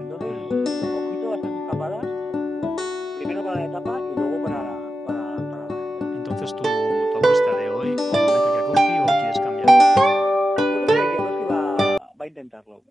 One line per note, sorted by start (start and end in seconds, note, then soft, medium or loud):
0.00 0.43 D3 medium
0.00 0.50 D4 medium
0.00 0.20 F#4 medium
0.21 0.83 F#4 medium
0.50 0.66 B3 medium
0.66 1.41 D4 soft
0.82 1.36 D2 medium
0.82 2.02 F#4 medium
1.43 2.33 D4 medium
1.72 2.27 D3 medium
2.03 2.60 F#4 medium
2.34 2.66 D4 medium
2.63 3.18 D2 medium
2.63 2.78 E4 medium
2.78 3.84 F#4 medium
3.25 4.17 D4 medium
3.55 4.10 D3 medium
3.85 4.46 F#4 medium
4.17 5.08 D4 medium
4.46 5.01 D2 medium
4.46 5.69 F#4 medium
5.09 6.00 D4 medium
5.38 5.93 D3 medium
5.70 6.27 F#4 medium
6.01 6.90 D4 medium
6.30 6.85 G2 medium
6.30 7.52 G4 medium
6.64 7.19 A4 medium
6.90 7.82 D4 medium
7.21 7.76 D3 medium
7.21 8.14 B4 medium
7.52 8.12 G4 medium
7.83 7.98 B3 medium
7.98 8.72 D4 soft
8.12 8.67 G2 medium
8.12 8.28 E4 medium
8.12 8.76 D5 medium
8.28 9.34 G4 medium
8.73 9.63 D4 medium
8.73 9.07 G5 loud
9.04 9.59 D3 medium
9.04 9.63 F5 medium
9.35 9.93 G4 medium
9.64 9.80 B3 medium
9.64 9.98 G5 loud
9.80 9.96 D4 soft
9.95 10.51 G2 medium
9.95 11.17 G4 medium
9.95 10.59 D5 loud
10.58 11.49 D4 medium
10.58 10.87 B4 medium
10.88 11.43 D3 medium
10.88 11.76 B4 medium
11.19 11.78 G4 medium
11.50 11.98 D4 medium
11.78 11.98 G2 medium
11.78 11.98 G4 medium
11.78 11.98 D5 medium